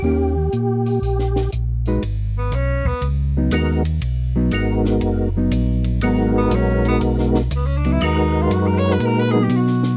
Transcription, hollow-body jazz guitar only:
X:1
M:4/4
L:1/8
Q:"Swing" 1/4=120
K:G#m
V:1 name="Hollow-body jazz guitar"
[D,A,C=G] z6 [^G,DFB] | z4 z [F,B,D] z2 | z [F,B,D] z3 [F,B,D]3 | [F,B,D] z [F,B,D] z4 [F,B,D] |
z4 z [F,B,D]3 |]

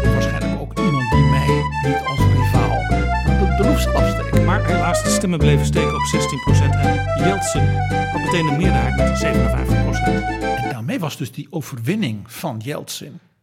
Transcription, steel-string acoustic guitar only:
X:1
M:3/4
L:1/16
Q:"Swing" 1/4=168
K:Gmix
V:1 name="Steel-string acoustic guitar"
[E,G,^CEA]2 z2 [E,G,CEA] z3 [E,G,CEA] z3 | [D,F,CDA]2 z2 [D,F,CDA] z3 [D,F,CDA] z3 | [D,F,B,DG]2 z2 [D,F,B,DG] z3 [D,F,B,DG] z3 | [C,G,B,EG]2 z2 [C,G,B,EG] z3 [C,G,B,EG] z3 |
[_A,CF_A]2 z2 [A,CFA] z3 [A,CFA] z3 | [D,A,C^FA]2 z2 [D,A,CFA] z3 [D,A,CFA] z3 | [D,F,B,DG]2 z2 [D,F,B,DG] z3 [D,F,B,DG] z3 | [K:G] [D,F,B,DG]2 z2 [D,F,B,DG] z [B,DG]2 [D,F,B,DG] z [B,DG]2 |
[C,E,G,CEA]2 z2 [C,E,G,CEA] z [G,CEA]2 [C,E,G,CEA] z [G,CEA]2 | [E,G,CEA]2 z2 [E,G,CEA] z [CEA]2 [E,G,CEA] z [CEA]2 |]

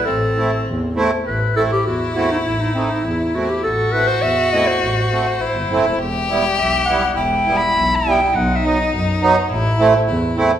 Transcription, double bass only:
X:1
M:2/4
L:1/16
Q:1/4=102
K:none
V:1 name="Double bass" clef=bass
A,,,4 E,,4 | A,,,4 E,,4 | A,,,4 E,,4 | A,,,4 E,,4 |
A,,,4 A,,, G,,, ^F,,, E,,, | E,,,4 B,,,4 | E,,,4 B,,,4 | B,,,4 ^F,,4 |
A,,,4 E,,4 |]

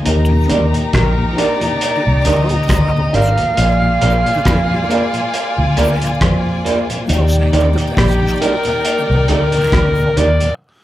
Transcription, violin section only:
X:1
M:4/4
L:1/8
Q:"Swing 16ths" 1/4=68
K:Eb
V:1 name="Violin section"
[EGb]8 | [Fda]8 | [Edg]8 |]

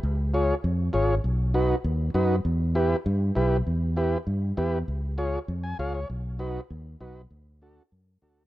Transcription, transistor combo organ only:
X:1
M:4/4
L:1/8
Q:1/4=198
K:Edor
V:1 name="Transistor combo organ"
z2 [^E^Gc] z3 [EGc] z | z2 [^DFB] z3 [DFB] z | z2 [EGB] z3 [EGB] z | z2 [EGB] z3 [EGB] z |
z2 [^E^Gc] z2 ^g [EGc^e] c | z2 [^DFB] z3 [DFB] z | z2 [DFA] z3 [DFA] z |]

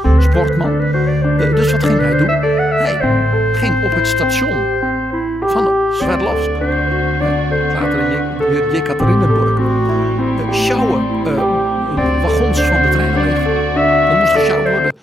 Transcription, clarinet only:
X:1
M:5/4
L:1/16
Q:1/4=101
K:Dmix
V:1 name="Clarinet"
A B c B A B c d c B A c A B c e d f e d | c12- c2 E2 G4 | d4 c4 d2 c2 B4 A4 | G4 F4 E4 z2 E2 G4 |
d4 c4 d4 e4 d2 c2 |]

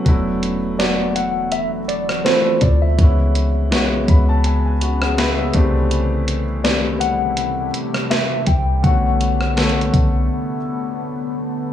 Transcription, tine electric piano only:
X:1
M:4/4
L:1/16
Q:"Swing 16ths" 1/4=82
K:Emix
V:1 name="Tine electric piano"
z4 d2 f2 e2 d2 =c2 d e- | e6- e z8 z | z4 d2 f4 z2 e2 =g2 | f12 z4 |]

